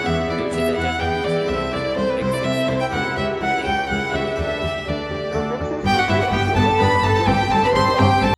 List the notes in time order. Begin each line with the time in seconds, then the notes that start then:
0.02 E2 B3 E4 G4 E5
0.07 E2 G4
0.29 E2 E4 B4 D5
0.53 E2 B3 G4 E5
0.76 E2 E4 B4 F#5
0.99 E2 B3 G4 G5
1.24 E2 E4 B4 D5
1.44 A3 C4 E4 A4
1.49 C2 A4 E5
1.72 C2 E4 C5 D5
1.96 C2 C4 A4 C5
2.10 B4
2.19 C2 E4 C5
2.33 D5
2.43 C2 C4 A4 E5
2.67 C2 E4 C5
2.80 G5
2.90 C#2 E4 G4 A#4 F#5
3.15 C#2 G4 C#5 E5
3.40 C#2 E4 A#4 F#5
3.64 C#2 G4 C#5 G5
3.88 C#2 E4 A#4 F#5
4.13 C#2 G4 C#5 E5
4.36 D2 D4 G4 B4 E5
4.62 D2 G4 D5
4.87 D2 D4 B4 D5
5.10 D2 G4 D5
5.31 A3 D4 F#4 A4
5.36 D2
5.60 D2 F#4 D5
5.84 G1 G2 B3 G4 G5
5.96 F#4 G4 F#5
6.08 G1 G2 B3 E4 B4 E5
6.20 F#4 G4 F#5
6.32 G1 G2 B3 D4 G4 G5
6.44 G4
6.55 G1 G2 B3 A4 B4 A5
6.68 G4
6.79 G1 G2 B3 D4 B4 B5
6.92 G4
7.03 G1 G2 B3 A4 B4 A5
7.16 G4
7.26 G1 G2 C4 G4 G5
7.39 G4
7.50 G1 G2 C4 A4 C5 A5
7.63 G4 B4 B5
7.74 G1 G2 C4 E4 C5 C6
7.88 G4
7.98 G1 G2 C4 G4 C5 G5
8.12 G4
8.22 G1 G2 C4 E4 A4 A5